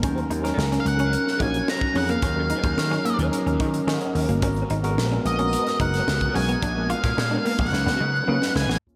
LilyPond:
<<
  \new Staff \with { instrumentName = "Lead electric guitar" } { \time 4/4 \key dis \minor \tempo 4 = 109 r4 r16. eis''32 fis''4 gis''8 ais''8 fis''16 eis''16~ | eis''4.~ eis''16 r2 r16 | r4. dis''4 fis''4 gis''8~ | gis''8 eis''4 eis''16 fis''4.~ fis''16 gis''8 | }
  \new Staff \with { instrumentName = "Tine electric piano" } { \time 4/4 \key dis \minor << { r1 | r2. dis''16 cis''16 ais'16 fis'16~ | fis'16 r2. r8. | r1 | } \\ { <fis cis' dis' ais'>8 r16 <fis cis' dis' ais'>8. r16 <fis cis' dis' ais'>8 r16 <fis cis' dis' fis'>8. r16 <fis cis' dis' gis'>8 | r16 <fis cis' dis' ais'>8. r16 <fis cis' dis' ais'>8 r16 <fis cis' dis' ais'>8. r4 r16 | <gis b fis' ais'>8 r16 <gis b fis' ais'>8. r16 <gis b fis' ais'>8 r16 <gis b fis' ais'>8. r16 <gis b fis' ais'>8 | r16 <gis b d' ais'>8. r16 <gis b d' ais'>8 r16 <fis cis' dis' b'>8. r16 <fis cis' dis' b'>8. r16 | } >> }
  \new Staff \with { instrumentName = "Clean electric guitar" } { \time 4/4 \key dis \minor cis'16 r16 dis'16 r8 cis'16 r16 cis'16 r8 dis'16 r8. cis'16 ais16 | cis'16 r16 dis'16 r8 cis'16 ais16 r8 cis'16 dis'16 r16 cis'16 r8 ais16 | cis'16 r16 dis'16 r8 cis'16 r16 cis'16 r8 dis'16 r8. cis'16 b16 | d'16 r16 eis'16 r8 d'16 ais16 r8 b16 gis16 r16 ais16 r8 b16 | }
  \new Staff \with { instrumentName = "Slap bass" } { \clef bass \time 4/4 \key dis \minor dis,8 dis,8 cis,8 cis,8. r16 ais,,8 r8 eis,8 | dis,8. dis,16 dis8 r16 dis,16 r16 dis,16 dis8 dis16 r16 dis,16 g,,16 | gis,,8 gis,,8 ais,,8 ais,,8. r16 fis,,8 cis,8 b,,8 | ais,,8. ais,16 ais,8 r16 ais,,16 cis,16 cis,16 cis8 cis16 r16 cis,16 a,,16 | }
  \new DrumStaff \with { instrumentName = "Drums" } \drummode { \time 4/4 <hh bd>16 hh16 hh16 <hh sn>16 sn16 <hh sn>16 hh16 hh16 hh16 sn16 <hh bd>16 hh16 sn16 bd16 hho16 hh16 | <hh bd>8 hh16 <hh bd>16 sn16 sn16 hh16 hh16 hh16 hh16 <hh bd>16 hh16 sn16 hh16 hho16 hh16 | <hh bd>16 hh16 hh16 hh16 sn8 hh16 hh16 hh16 <hh sn>16 <hh bd>16 <hh sn>16 sn16 <hh bd>16 hho16 hh16 | <hh bd>8 hh16 <hh bd sn>16 sn8 hho16 bd16 sn16 sn8. r16 sn16 sn16 sn16 | }
>>